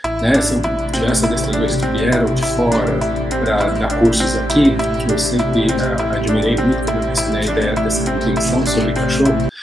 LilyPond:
<<
  \new Staff \with { instrumentName = "Upright piano" } { \time 4/4 \key a \minor \tempo 4 = 101 e'8 d'8 e'8 c'8 e'8 d'8 c'8 e'8 | e'8 d'8 e'8 c'8 e'8 d'8 c'8 e'8 | e'8 d'8 e'8 c'8 e'8 d'8 c'8 e'8 | e'8 d'8 e'8 c'8 e'8 d'8 c'8 e'8 | }
  \new Staff \with { instrumentName = "Ambient pad" } { \time 4/4 \key a \minor <c a g'>1~ | <c a g'>1~ | <c a g'>1~ | <c a g'>1 | }
  \new Staff \with { instrumentName = "Detuned saw bass" } { \clef bass \time 4/4 \key a \minor a,,1~ | a,,1~ | a,,1~ | a,,1 | }
  \new DrumStaff \with { instrumentName = "Drums" } \drummode { \time 4/4 hh16 hh16 hh16 hh16 hh16 hh16 hh16 hh16 hh16 hh16 hh16 hh16 hh16 hh16 hh16 hh16 | hh16 hh16 hh16 hh16 hh16 hh16 hh16 hh16 hh16 hh16 hh16 hh16 hh16 hh16 hh16 hh16 | hh16 hh16 hh16 hh16 hh16 hh16 hh16 hh16 hh16 hh16 hh16 hh16 hh16 hh16 hh16 hh16 | hh16 hh16 hh16 hh16 hh16 hh16 hh16 hh16 hh16 hh16 hh16 hh16 hh16 hh16 hh16 hh16 | }
>>